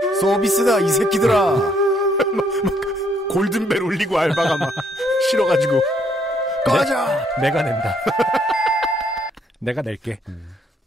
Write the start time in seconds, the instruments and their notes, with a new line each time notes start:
0.02 native american-style wooden flute G4
4.33 crotales G6
4.99 native american-style wooden flute C5
5.90 native american-style wooden flute E5
6.62 native american-style wooden flute D5
6.79 native american-style wooden flute F5
6.91 native american-style wooden flute E5
7.07 native american-style wooden flute D5
7.19 native american-style wooden flute E5
7.31 native american-style wooden flute F5
7.40 native american-style wooden flute G5
7.53 native american-style wooden flute F5
7.67 native american-style wooden flute E5
7.80 native american-style wooden flute F5
8.10 native american-style wooden flute A5
8.54 crotales C7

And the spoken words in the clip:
서비스다 이 새끼들아. 막, 막 골든벨 울리고 알바가 막 싫어가지고 꺼져. 내가 낸다. 내가 낼게.